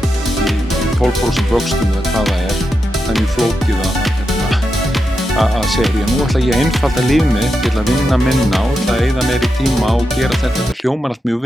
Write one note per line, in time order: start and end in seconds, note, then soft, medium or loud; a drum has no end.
0.03 0.10 D3 loud
0.03 3.58 E3 medium
0.03 3.58 B3 medium
0.03 1.80 D4 medium
0.03 0.24 G4 medium
0.03 3.58 G4 loud
0.03 0.24 E5 loud
0.03 kick loud
0.03 closed hi-hat medium
0.03 tambourine soft
0.03 crash medium
0.14 0.21 B3 medium
0.14 closed hi-hat medium
0.26 0.33 E1 loud
0.26 0.32 B3 medium
0.26 open hi-hat loud
0.26 tambourine medium
0.37 0.44 E1 medium
0.37 0.43 B3 medium
0.37 0.58 G4 medium
0.37 0.58 E5 medium
0.37 closed hi-hat medium
0.37 tambourine soft
0.48 0.55 E3 medium
0.48 kick loud
0.48 clap loud
0.48 closed hi-hat medium
0.48 tambourine soft
0.59 0.63 B3 medium
0.59 closed hi-hat medium
0.70 0.78 D1 loud
0.70 0.80 E3 loud
0.70 0.92 E4 medium
0.70 0.92 C#5 loud
0.70 open hi-hat medium
0.70 tambourine medium
0.81 0.89 E1 medium
0.81 0.91 E3 loud
0.81 closed hi-hat medium
0.81 mid tom medium
0.81 tambourine soft
0.93 0.99 D4 loud
0.93 kick loud
0.93 closed hi-hat medium
0.93 tambourine soft
1.04 1.08 G3 loud
1.04 1.25 G4 medium
1.04 1.25 B4 loud
1.04 closed hi-hat medium
1.15 1.22 E1 loud
1.15 1.25 D3 medium
1.15 open hi-hat loud
1.15 tambourine medium
1.26 1.34 E1 medium
1.26 1.36 E3 medium
1.26 closed hi-hat medium
1.26 mid tom medium
1.26 tambourine soft
1.37 1.44 E3 medium
1.37 1.59 G4 medium
1.37 1.59 B4 medium
1.37 kick loud
1.37 clap loud
1.37 closed hi-hat medium
1.37 tambourine soft
1.49 1.56 E1 medium
1.49 1.53 B3 medium
1.49 closed hi-hat medium
1.60 1.70 E3 loud
1.60 open hi-hat medium
1.60 tambourine medium
1.71 1.78 E1 medium
1.71 1.81 D4 medium
1.71 1.92 G4 medium
1.71 1.92 E5 loud
1.71 closed hi-hat medium
1.71 tambourine soft
1.82 1.89 D3 loud
1.82 3.60 E4 medium
1.82 kick loud
1.82 closed hi-hat medium
1.82 tambourine soft
1.93 2.00 B3 medium
1.93 closed hi-hat medium
2.05 2.12 E1 loud
2.05 2.11 B3 medium
2.05 2.19 E5 medium
2.05 2.19 G5 medium
2.05 open hi-hat loud
2.05 tambourine medium
2.16 2.23 E1 medium
2.16 2.22 B3 medium
2.16 closed hi-hat medium
2.16 tambourine soft
2.27 2.34 E3 medium
2.27 2.41 F#5 medium
2.27 2.41 A5 medium
2.27 kick loud
2.27 clap loud
2.27 closed hi-hat medium
2.27 tambourine soft
2.38 2.42 B3 medium
2.38 closed hi-hat medium
2.49 2.57 D1 loud
2.49 2.59 E3 loud
2.49 open hi-hat loud
2.49 tambourine medium
2.61 2.68 E1 medium
2.61 2.71 E3 loud
2.61 closed hi-hat medium
2.61 mid tom medium
2.61 tambourine soft
2.72 2.78 D4 loud
2.72 kick loud
2.72 closed hi-hat medium
2.72 tambourine soft
2.83 2.87 G3 loud
2.83 closed hi-hat medium
2.94 3.02 E1 loud
2.94 3.04 D3 medium
2.94 3.08 G4 medium
2.94 3.08 E5 medium
2.94 open hi-hat loud
2.94 tambourine medium
3.05 3.13 E1 medium
3.05 3.15 E3 medium
3.05 closed hi-hat medium
3.05 tambourine soft
3.16 3.23 E3 medium
3.16 3.45 B4 medium
3.16 3.45 D5 loud
3.16 kick loud
3.16 clap loud
3.16 closed hi-hat medium
3.16 tambourine soft
3.28 3.35 E1 medium
3.28 3.32 B3 medium
3.28 closed hi-hat medium
3.39 3.49 E3 loud
3.39 open hi-hat loud
3.39 mid tom medium
3.39 tambourine medium
3.50 3.58 E1 medium
3.50 3.60 D4 medium
3.50 closed hi-hat medium
3.50 tambourine soft
3.61 3.68 C#3 loud
3.61 7.16 F#3 medium
3.61 7.16 A3 medium
3.61 5.39 C#4 loud
3.61 3.83 F#5 medium
3.61 3.83 A5 loud
3.61 kick loud
3.61 closed hi-hat medium
3.61 tambourine soft
3.72 3.79 C#4 medium
3.72 closed hi-hat medium
3.84 3.91 F#1 loud
3.84 3.90 C#4 medium
3.84 open hi-hat loud
3.84 tambourine medium
3.95 4.02 F#1 medium
3.95 4.01 C#4 medium
3.95 4.16 F#5 medium
3.95 4.16 A5 medium
3.95 closed hi-hat medium
3.95 tambourine soft
4.06 4.13 F#3 medium
4.06 kick loud
4.06 clap loud
4.06 closed hi-hat medium
4.06 tambourine soft
4.17 4.21 C#4 medium
4.17 closed hi-hat medium
4.28 4.36 E1 loud
4.28 4.38 F#3 loud
4.28 4.50 A4 medium
4.28 4.50 F#5 loud
4.28 open hi-hat loud
4.28 tambourine medium
4.40 4.47 F#1 medium
4.40 4.50 F#3 loud
4.40 closed hi-hat medium
4.40 mid tom medium
4.40 tambourine soft
4.51 4.57 F#4 loud
4.51 kick loud
4.51 closed hi-hat medium
4.51 tambourine soft
4.62 4.66 A3 loud
4.62 4.83 C#5 medium
4.62 4.83 E5 medium
4.62 closed hi-hat medium
4.73 4.81 F#1 loud
4.73 4.83 C#3 medium
4.73 open hi-hat loud
4.73 tambourine medium
4.84 4.92 F#1 medium
4.84 4.94 F#3 medium
4.84 closed hi-hat medium
4.84 mid tom medium
4.84 tambourine soft
4.96 5.02 F#3 medium
4.96 5.17 C#5 medium
4.96 5.17 E5 loud
4.96 kick loud
4.96 clap loud
4.96 closed hi-hat medium
4.96 tambourine soft
5.07 5.14 F#1 medium
5.07 5.11 C#4 medium
5.07 closed hi-hat medium
5.18 5.28 F#3 loud
5.18 open hi-hat loud
5.18 tambourine medium
5.29 5.37 F#1 medium
5.29 5.39 F#4 medium
5.29 5.51 F#5 medium
5.29 5.51 A5 loud
5.29 closed hi-hat medium
5.29 tambourine soft
5.40 5.47 C#3 loud
5.40 8.95 B3 medium
5.40 kick loud
5.40 closed hi-hat medium
5.40 tambourine soft
5.52 5.58 C#4 medium
5.52 closed hi-hat medium
5.63 5.70 F#1 medium
5.63 5.69 C#4 medium
5.63 5.77 A5 medium
5.63 5.77 C#6 medium
5.63 open hi-hat loud
5.63 tambourine medium
5.74 5.81 F#1 medium
5.74 5.81 C#4 medium
5.74 closed hi-hat medium
5.74 tambourine soft
5.85 5.92 F#3 medium
5.85 5.99 F#5 medium
5.85 5.99 D6 medium
5.85 kick loud
5.85 clap loud
5.85 closed hi-hat medium
5.85 tambourine soft
5.96 6.00 C#4 medium
5.96 closed hi-hat medium
6.07 6.15 E1 medium
6.07 6.17 F#3 loud
6.07 open hi-hat loud
6.07 tambourine medium
6.19 6.26 F#1 medium
6.19 6.29 F#3 loud
6.19 closed hi-hat medium
6.19 mid tom medium
6.19 tambourine soft
6.30 6.37 F#4 loud
6.30 kick loud
6.30 closed hi-hat medium
6.30 tambourine soft
6.41 6.45 A3 loud
6.41 closed hi-hat medium
6.52 6.60 F#1 medium
6.52 6.59 C#5 medium
6.52 6.67 F#5 medium
6.52 6.67 B5 medium
6.52 open hi-hat loud
6.52 tambourine medium
6.63 6.71 F#1 medium
6.63 6.67 F#3 loud
6.63 closed hi-hat medium
6.63 tambourine soft
6.75 6.81 C#3 medium
6.75 7.03 F#5 medium
6.75 7.03 A5 medium
6.75 kick loud
6.75 clap loud
6.75 closed hi-hat medium
6.75 tambourine soft
6.86 6.93 E1 medium
6.86 6.96 F#4 medium
6.86 closed hi-hat medium
6.97 7.07 C#3 medium
6.97 open hi-hat medium
6.97 mid tom medium
6.97 tambourine medium
7.08 7.16 F#1 medium
7.08 7.15 C#4 medium
7.08 closed hi-hat medium
7.08 tambourine soft
7.19 7.26 D3 loud
7.19 10.72 F#3 medium
7.19 10.72 D4 loud
7.19 7.41 D5 medium
7.19 7.41 F#5 loud
7.19 kick loud
7.19 closed hi-hat medium
7.19 tambourine soft
7.31 7.37 D4 medium
7.31 closed hi-hat medium
7.42 7.49 B1 medium
7.42 7.48 D4 medium
7.42 open hi-hat loud
7.42 tambourine medium
7.53 7.60 B1 medium
7.53 7.60 D4 medium
7.53 7.74 D5 medium
7.53 7.74 F#5 medium
7.53 closed hi-hat medium
7.53 tambourine soft
7.64 7.71 F#3 medium
7.64 kick loud
7.64 clap loud
7.64 closed hi-hat medium
7.64 tambourine soft
7.75 7.79 D4 medium
7.75 closed hi-hat medium
7.87 7.94 A1 loud
7.87 7.97 F#3 loud
7.87 8.08 B4 medium
7.87 8.08 D5 medium
7.87 open hi-hat loud
7.87 tambourine medium
7.98 8.05 B1 medium
7.98 8.08 F#3 loud
7.98 closed hi-hat medium
7.98 mid tom medium
7.98 tambourine soft
8.09 8.16 F#4 loud
8.09 kick loud
8.09 closed hi-hat medium
8.09 tambourine soft
8.20 8.24 B3 loud
8.20 8.42 A4 medium
8.20 8.42 C#5 medium
8.20 closed hi-hat medium
8.31 8.39 B1 medium
8.31 8.41 D3 medium
8.31 open hi-hat loud
8.31 tambourine medium
8.43 8.50 B1 medium
8.43 8.53 F#3 medium
8.43 closed hi-hat medium
8.43 mid tom medium
8.43 tambourine soft
8.54 8.60 F#3 medium
8.54 8.75 A4 medium
8.54 8.75 C#5 medium
8.54 kick loud
8.54 clap loud
8.54 closed hi-hat medium
8.54 tambourine soft
8.65 8.72 B1 medium
8.65 8.69 D4 medium
8.65 closed hi-hat medium
8.76 8.86 F#3 loud
8.76 open hi-hat medium
8.76 tambourine medium
8.87 8.95 B1 medium
8.87 8.97 F#4 medium
8.87 9.09 D5 medium
8.87 9.09 F#5 loud
8.87 closed hi-hat medium
8.87 tambourine soft
8.99 9.05 D3 loud
8.99 10.72 A3 medium
8.99 kick loud
8.99 closed hi-hat medium
8.99 tambourine soft
9.10 9.16 D4 medium
9.10 closed hi-hat medium
9.21 9.28 B1 loud
9.21 9.28 D4 medium
9.21 9.35 F#5 medium
9.21 9.35 A5 medium
9.21 open hi-hat loud
9.21 tambourine medium
9.32 9.40 B1 medium
9.32 9.39 D4 medium
9.32 closed hi-hat medium
9.32 tambourine soft
9.43 9.50 F#3 medium
9.43 9.58 D5 medium
9.43 9.58 B5 medium
9.43 kick loud
9.43 clap loud
9.43 closed hi-hat medium
9.43 tambourine soft
9.55 9.59 D4 medium
9.55 closed hi-hat medium
9.66 9.73 A1 loud
9.66 9.76 F#3 loud
9.66 open hi-hat medium
9.66 tambourine medium
9.77 9.84 B1 medium
9.77 9.87 F#3 loud
9.77 closed hi-hat medium
9.77 mid tom medium
9.77 tambourine soft
9.88 9.95 F#4 loud
9.88 kick loud
9.88 closed hi-hat medium
9.88 tambourine soft
9.99 10.03 B3 loud
9.99 closed hi-hat medium
10.11 10.18 B1 loud
10.11 10.20 D3 medium
10.11 10.25 D5 medium
10.11 10.25 F#5 medium
10.11 open hi-hat loud
10.11 tambourine medium
10.22 10.29 B1 medium
10.22 10.32 F#3 medium
10.22 closed hi-hat medium
10.22 tambourine soft
10.33 10.40 F#3 medium
10.33 10.61 C#5 medium
10.33 10.61 E5 loud
10.33 kick loud
10.33 clap loud
10.33 closed hi-hat medium
10.33 tambourine soft
10.44 10.52 B1 medium
10.44 10.48 D4 medium
10.44 closed hi-hat medium
10.55 10.65 F#3 loud
10.55 open hi-hat medium
10.55 mid tom medium
10.55 tambourine medium
10.66 10.72 B1 medium
10.66 10.72 F#4 medium
10.66 closed hi-hat medium
10.66 tambourine soft